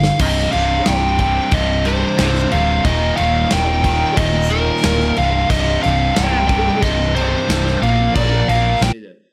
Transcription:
0.00 0.16 G2 medium
0.00 0.17 D3 medium
0.00 0.20 F5 loud
0.00 snare loud
0.19 0.46 C1 medium
0.19 0.51 C2 medium
0.19 0.52 G2 medium
0.19 0.52 C3 medium
0.19 0.51 D#5 loud
0.19 kick loud
0.19 crash loud
0.19 crash medium
0.52 0.79 C1 medium
0.52 0.85 C2 medium
0.52 0.85 G2 medium
0.52 0.85 C3 medium
0.52 0.87 F5 loud
0.52 crash medium
0.86 1.38 C1 medium
0.86 1.18 C2 loud
0.86 1.19 G2 loud
0.86 1.19 C3 loud
0.86 1.19 G5 loud
0.86 snare loud
0.86 crash medium
1.19 1.51 C2 loud
1.19 1.52 G2 loud
1.19 1.52 C3 loud
1.19 1.54 G5 loud
1.19 kick medium
1.19 crash medium
1.51 2.03 C1 loud
1.51 1.84 C2 medium
1.51 1.85 G2 loud
1.51 1.85 C3 loud
1.51 1.87 D#5 loud
1.51 kick loud
1.51 crash medium
1.85 2.18 C2 medium
1.85 2.18 G2 medium
1.85 2.19 C3 medium
1.85 2.54 C5 loud
1.85 crash medium
2.18 2.44 C1 medium
2.18 2.50 C2 loud
2.18 2.51 G2 medium
2.18 2.51 C3 loud
2.18 snare loud
2.18 crash medium
2.51 2.78 D1 medium
2.51 2.83 C2 medium
2.51 2.83 G2 medium
2.51 2.83 C3 medium
2.51 2.85 F5 medium
2.51 crash medium
2.84 3.11 D#1 loud
2.84 3.17 D#2 medium
2.84 3.18 A#2 loud
2.84 3.18 D#3 loud
2.84 3.16 D#5 loud
2.84 kick loud
2.84 crash medium
3.17 3.44 D#1 medium
3.17 3.49 D#2 medium
3.17 3.49 A#2 medium
3.17 3.50 D#3 loud
3.17 3.52 F5 medium
3.17 crash medium
3.50 4.03 D#1 loud
3.50 3.81 D#2 loud
3.50 3.82 A#2 loud
3.50 3.82 D#3 loud
3.50 3.83 G5 loud
3.50 snare loud
3.50 crash medium
3.82 4.15 D#2 medium
3.82 4.15 A#2 medium
3.82 4.16 D#3 loud
3.82 4.19 G5 loud
3.82 kick medium
3.82 crash medium
4.16 4.69 D#1 loud
4.16 4.48 D#2 loud
4.16 4.49 A#2 loud
4.16 4.49 D#3 loud
4.16 4.51 D#5 loud
4.16 kick loud
4.16 crash medium
4.49 4.81 D#2 medium
4.49 4.81 A#2 medium
4.49 4.82 D#3 medium
4.49 5.19 A#4 loud
4.49 crash medium
4.82 5.10 D1 medium
4.82 5.14 D#2 loud
4.82 5.14 A#2 loud
4.82 5.15 D#3 loud
4.82 snare loud
4.82 crash medium
5.00 snare soft
5.16 5.43 C1 medium
5.16 5.48 C2 loud
5.16 5.48 G2 loud
5.16 5.49 C3 loud
5.16 5.50 F5 loud
5.16 crash medium
5.50 5.76 C1 medium
5.50 5.81 C2 loud
5.50 5.82 G2 loud
5.50 5.82 C3 loud
5.50 5.82 D#5 loud
5.50 kick loud
5.50 crash medium
5.83 6.10 C1 medium
5.83 6.14 C2 medium
5.83 6.15 G2 loud
5.83 6.15 C3 loud
5.83 6.17 F5 medium
5.83 crash medium
6.15 6.69 C1 loud
6.15 6.47 C2 loud
6.15 6.48 G2 loud
6.15 6.48 C3 loud
6.15 6.46 G5 loud
6.15 snare loud
6.15 crash medium
6.48 6.81 C2 loud
6.48 6.82 G2 loud
6.48 6.81 C3 loud
6.48 6.83 G5 loud
6.48 kick medium
6.48 crash medium
6.82 7.34 C1 loud
6.82 7.15 C2 loud
6.82 7.15 G2 loud
6.82 7.15 C3 loud
6.82 7.13 D#5 loud
6.82 kick loud
6.82 crash medium
7.15 7.47 C2 medium
7.15 7.48 G2 medium
7.15 7.48 C3 medium
7.15 7.78 C5 loud
7.15 crash medium
7.49 7.75 C1 loud
7.49 7.80 C2 loud
7.49 7.80 G2 loud
7.49 7.80 C3 loud
7.49 snare loud
7.49 crash medium
7.67 snare soft
7.82 8.08 A#1 loud
7.82 8.14 A#2 loud
7.82 8.14 F3 loud
7.82 8.15 A#3 loud
7.82 8.15 F5 loud
7.82 crash medium
8.15 8.42 A#1 medium
8.15 8.47 A#2 loud
8.15 8.48 F3 medium
8.15 8.48 A#3 medium
8.15 8.49 D5 loud
8.15 kick loud
8.15 crash medium
8.48 8.74 A#1 medium
8.48 8.80 A#2 medium
8.48 8.81 F3 medium
8.48 8.81 A#3 loud
8.48 8.80 F5 medium
8.48 crash medium
8.81 8.93 A#1 medium
8.81 8.93 A#2 medium
8.81 8.93 F3 loud
8.81 8.93 A#3 loud
8.81 8.93 G5 medium
8.81 snare loud
8.81 crash medium

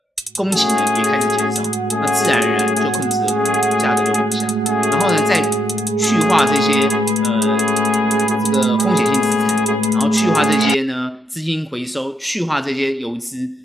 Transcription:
0.18 10.74 A3 medium
0.18 10.74 G#4 medium
0.18 5.67 F#5 medium
0.18 closed hi-hat medium
0.26 closed hi-hat soft
0.35 closed hi-hat medium
0.52 1.36 A3 medium
0.52 1.36 C#4 medium
0.52 1.36 F#4 medium
0.52 1.36 G#4 medium
0.52 closed hi-hat medium
0.70 closed hi-hat medium
0.78 closed hi-hat soft
0.87 closed hi-hat medium
0.95 closed hi-hat soft
1.04 closed hi-hat medium
1.21 closed hi-hat medium
1.30 closed hi-hat soft
1.39 1.46 A3 medium
1.39 1.46 C#4 medium
1.39 1.46 F#4 medium
1.39 1.46 G#4 medium
1.39 closed hi-hat medium
1.56 closed hi-hat medium
1.64 closed hi-hat soft
1.73 closed hi-hat medium
1.90 2.74 A3 medium
1.90 2.74 C#4 medium
1.90 2.74 F#4 medium
1.90 2.74 G#4 loud
1.90 closed hi-hat medium
2.07 closed hi-hat medium
2.16 closed hi-hat soft
2.25 closed hi-hat medium
2.33 closed hi-hat soft
2.42 closed hi-hat medium
2.59 closed hi-hat medium
2.68 closed hi-hat soft
2.76 2.84 A3 medium
2.76 2.84 C#4 medium
2.76 2.84 F#4 medium
2.76 2.84 G#4 medium
2.76 closed hi-hat medium
2.94 closed hi-hat medium
3.02 closed hi-hat soft
3.11 closed hi-hat medium
3.28 4.12 A3 medium
3.28 4.12 C#4 medium
3.28 4.12 F#4 medium
3.28 4.12 G#4 medium
3.28 closed hi-hat medium
3.45 closed hi-hat medium
3.54 closed hi-hat soft
3.63 closed hi-hat medium
3.71 closed hi-hat soft
3.80 closed hi-hat medium
3.97 closed hi-hat medium
4.06 closed hi-hat soft
4.14 4.22 A3 medium
4.14 4.22 C#4 medium
4.14 4.22 F#4 medium
4.14 4.22 G#4 medium
4.14 closed hi-hat medium
4.32 closed hi-hat medium
4.40 closed hi-hat soft
4.49 closed hi-hat medium
4.66 5.50 A3 medium
4.66 5.50 C#4 medium
4.66 5.50 F#4 medium
4.66 5.50 G#4 medium
4.66 closed hi-hat medium
4.83 closed hi-hat medium
4.92 closed hi-hat soft
5.01 closed hi-hat medium
5.09 closed hi-hat soft
5.18 closed hi-hat medium
5.35 closed hi-hat medium
5.44 closed hi-hat soft
5.52 closed hi-hat medium
5.69 10.74 B5 medium
5.69 closed hi-hat medium
5.78 closed hi-hat soft
5.87 closed hi-hat medium
6.04 6.88 A3 medium
6.04 6.88 C#4 medium
6.04 6.88 F#4 medium
6.04 6.88 G#4 loud
6.04 closed hi-hat medium
6.21 closed hi-hat medium
6.30 closed hi-hat soft
6.39 closed hi-hat medium
6.47 closed hi-hat soft
6.56 closed hi-hat medium
6.73 closed hi-hat medium
6.82 closed hi-hat soft
6.90 6.98 A3 medium
6.90 6.98 C#4 medium
6.90 6.98 F#4 medium
6.90 6.98 G#4 medium
6.90 closed hi-hat medium
7.07 closed hi-hat medium
7.16 closed hi-hat soft
7.25 closed hi-hat medium
7.42 8.26 A3 medium
7.42 8.26 C#4 medium
7.42 8.26 F#4 medium
7.42 8.26 G#4 medium
7.42 closed hi-hat medium
7.59 closed hi-hat medium
7.68 closed hi-hat soft
7.76 closed hi-hat medium
7.85 closed hi-hat soft
7.94 closed hi-hat medium
8.11 closed hi-hat medium
8.20 closed hi-hat soft
8.28 8.36 A3 medium
8.28 8.36 C#4 medium
8.28 8.36 F#4 medium
8.28 8.36 G#4 medium
8.28 closed hi-hat medium
8.45 closed hi-hat medium
8.54 closed hi-hat soft
8.63 closed hi-hat medium
8.80 9.64 A3 medium
8.80 9.64 C#4 medium
8.80 9.64 F#4 medium
8.80 9.64 G#4 loud
8.80 closed hi-hat medium
8.97 closed hi-hat medium
9.06 closed hi-hat soft
9.14 closed hi-hat medium
9.23 closed hi-hat soft
9.32 closed hi-hat medium
9.49 closed hi-hat medium
9.58 closed hi-hat soft
9.66 9.74 A3 medium
9.66 9.74 C#4 medium
9.66 9.74 F#4 medium
9.66 9.74 G#4 medium
9.66 closed hi-hat medium
9.83 closed hi-hat medium
9.92 closed hi-hat soft
10.01 closed hi-hat medium
10.18 10.74 A3 medium
10.18 10.74 C#4 medium
10.18 10.74 F#4 medium
10.18 10.74 G#4 medium
10.18 closed hi-hat medium
10.35 closed hi-hat medium
10.44 closed hi-hat soft
10.52 closed hi-hat medium
10.52 reverse cymbal medium
10.61 closed hi-hat soft
10.70 closed hi-hat medium

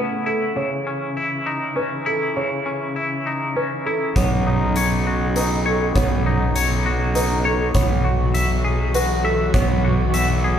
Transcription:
0.00 0.27 A2 soft
0.00 7.71 C#3 soft
0.00 0.53 A3 soft
0.00 0.53 B3 soft
0.00 0.57 B3 soft
0.00 0.87 C#4 soft
0.00 0.26 E4 soft
0.00 0.53 E4 soft
0.00 0.27 B4 soft
0.26 1.16 E4 soft
0.26 0.57 A4 soft
0.56 2.06 C#3 soft
0.56 4.13 E3 soft
0.56 1.17 C#5 soft
0.87 1.76 C#4 soft
1.17 2.05 E4 soft
1.46 2.99 D#4 soft
1.76 2.66 C#4 soft
1.76 2.07 B4 soft
2.06 2.95 E4 soft
2.06 2.37 A4 soft
2.36 3.86 C#3 soft
2.36 2.97 C#5 medium
2.66 3.56 C#4 soft
2.96 3.85 E4 soft
3.26 4.47 D#4 soft
3.56 4.20 C#4 soft
3.56 3.86 B4 soft
3.86 4.16 E4 soft
3.86 4.16 A4 soft
4.16 5.92 B1 soft
4.16 7.71 F#3 soft
4.16 10.58 B3 soft
4.16 5.69 B3 soft
4.16 4.76 C#5 soft
4.16 kick medium
4.16 closed hi-hat soft
4.47 5.36 D#4 soft
4.76 5.65 C#5 soft
4.76 closed hi-hat soft
5.07 6.85 F#4 soft
5.36 6.25 D#4 soft
5.36 5.66 B4 soft
5.36 closed hi-hat soft
5.66 5.96 A4 soft
5.66 6.55 C#5 soft
5.96 7.71 B1 medium
5.96 7.48 B3 soft
5.96 6.55 C#5 medium
5.96 kick medium
5.96 closed hi-hat soft
6.26 7.14 D#4 soft
6.56 7.44 C#5 soft
6.56 closed hi-hat soft
6.86 8.05 F#4 soft
7.15 7.75 D#4 soft
7.15 7.45 B4 soft
7.15 closed hi-hat soft
7.45 7.75 A4 soft
7.45 7.75 C#5 soft
7.75 9.51 B1 medium
7.75 10.58 E3 soft
7.75 10.58 F#3 soft
7.75 9.54 B3 soft
7.75 10.58 F#4 medium
7.75 8.35 C#5 medium
7.75 kick medium
7.75 closed hi-hat soft
8.05 8.94 F#4 soft
8.34 9.24 E5 soft
8.34 closed hi-hat soft
8.64 10.14 G#4 soft
8.94 9.83 F#4 soft
8.94 9.24 B4 medium
8.94 closed hi-hat soft
9.24 9.54 A4 medium
9.24 10.13 E5 soft
9.54 10.58 B1 medium
9.54 10.58 B3 soft
9.54 10.14 C#5 medium
9.54 kick medium
9.54 closed hi-hat soft
9.85 10.58 F#4 soft
10.14 10.58 E5 medium
10.14 closed hi-hat soft
10.44 10.58 G#4 soft

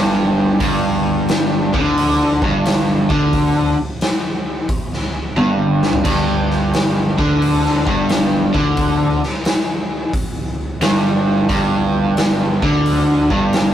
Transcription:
0.00 0.57 G1 medium
0.00 0.60 G2 loud
0.60 1.70 G1 medium
0.60 1.73 G2 loud
0.60 kick loud
0.60 open hi-hat medium
1.29 snare loud
1.29 open hi-hat medium
1.74 2.38 D2 medium
1.74 2.41 D3 loud
1.74 kick loud
1.98 open hi-hat medium
2.42 3.06 G1 medium
2.42 3.09 G2 loud
2.42 kick loud
2.66 snare loud
2.66 open hi-hat medium
3.10 3.74 D2 medium
3.10 3.77 D3 loud
3.10 kick loud
3.33 kick medium
3.33 open hi-hat medium
4.01 snare medium
4.01 open hi-hat medium
4.69 kick loud
4.69 open hi-hat soft
4.93 snare soft
5.37 6.01 G1 medium
5.37 6.03 G2 medium
5.37 high tom medium
5.83 snare medium
5.93 floor tom medium
6.05 7.14 G1 medium
6.05 7.17 G2 medium
6.05 kick loud
6.05 open hi-hat soft
6.05 crash medium
6.51 snare soft
6.74 snare loud
6.74 open hi-hat soft
7.18 7.83 D2 medium
7.18 7.85 D3 loud
7.18 kick medium
7.42 open hi-hat medium
7.66 snare soft
7.87 8.51 G1 medium
7.87 8.53 G2 loud
7.87 kick loud
8.09 snare loud
8.09 open hi-hat medium
8.54 9.19 D2 medium
8.54 9.21 D3 loud
8.54 kick medium
8.77 kick loud
8.77 open hi-hat medium
9.23 snare soft
9.45 snare loud
9.45 open hi-hat medium
10.13 kick loud
10.13 open hi-hat medium
10.81 11.46 G1 medium
10.81 11.48 G2 loud
10.81 snare loud
10.81 open hi-hat medium
11.49 12.59 G1 medium
11.49 12.61 G2 medium
11.49 kick loud
11.49 open hi-hat medium
12.17 snare loud
12.17 open hi-hat soft
12.62 13.27 D2 medium
12.62 13.30 D3 loud
12.62 kick medium
12.86 open hi-hat medium
13.30 13.73 G1 medium
13.30 13.73 G2 loud
13.30 kick loud
13.53 snare loud
13.53 open hi-hat medium

